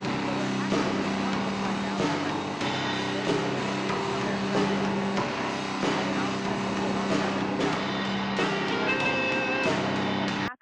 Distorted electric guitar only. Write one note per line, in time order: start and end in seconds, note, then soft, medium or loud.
0.05 1.03 C2 loud
0.05 1.00 G2 loud
0.05 1.01 C3 loud
1.01 2.60 C2 medium
1.01 2.60 G2 medium
1.01 2.62 C3 medium
2.60 3.59 C2 medium
2.60 3.56 G2 loud
2.60 3.57 C3 loud
3.57 5.18 C2 medium
3.57 5.16 G2 medium
3.57 5.21 C3 medium
5.19 6.12 C2 loud
5.19 6.13 G2 loud
5.19 6.13 C3 loud
6.14 7.73 C2 medium
6.14 7.72 G2 medium
6.14 7.72 C3 loud
7.74 8.71 C2 medium
7.74 8.68 G2 medium
7.74 8.68 C3 loud
8.69 9.65 C2 medium
8.69 9.64 G2 medium
8.69 9.67 C3 medium
9.65 10.29 C2 medium
9.65 10.28 G2 medium
9.65 10.31 C3 medium
10.29 10.48 C2 medium
10.29 10.48 G2 loud
10.29 10.48 C3 loud